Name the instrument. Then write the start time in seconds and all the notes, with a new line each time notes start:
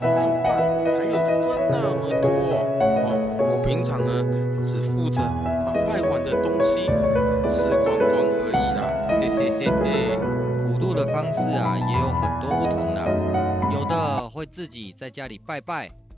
grand piano
0.02 E3 B4 E5
0.16 E5 G#5
0.30 E4
0.44 D#5 F#5
0.58 E3 B4 E5
0.85 E4 B4 D#5
1.13 E3 B4 E5
1.28 B4 D#5
1.42 E4
1.57 C#5 E5
1.69 C#3
1.83 A4 C#5
1.97 C#4
2.11 B4 D#5
2.23 C#3 G#4 C#5
2.51 C#4 C#5 E5
2.80 A2 C#5 F#5
2.96 B4 D#5
3.10 A3 A4 C#5
3.39 B2 G#4 C#5
3.70 B3
3.98 B2 G#4 B4
4.28 B3
4.58 B2
4.88 B3
5.17 E2 G#5
5.46 E5
5.75 G#3 B3 E4 D#5
6.03 C#5
6.32 G#3 B3 E4 B4
6.60 C#5
6.88 D2 D5
7.04 C#5
7.15 B4
7.44 G#3 B3 E4 D5
7.59 B4
7.72 C#5
7.86 A4
8.00 G#3 B3 E4 B4
8.54 C#2 F#5
8.82 E5
9.09 E3 A3 E4 D#5
9.37 C#5
9.66 C#2 F#3 A3 E4 B4
9.81 G#4
9.94 A4
10.08 C#5
10.22 B2 B4
10.80 E3 G#3 E4
10.94 C#5
11.08 D#5
11.23 E5
11.37 B2 F#3 B3 D#4 F#5
11.53 G#5
11.65 B5
11.81 A5
11.94 E2 B5
12.23 G#5
12.51 G#3 B3 E4 F#5
12.64 D#5
12.78 E5
13.06 F#2 F#3 A3 D#4 D#5
13.34 F#5
13.62 G#2 B5
13.90 G#5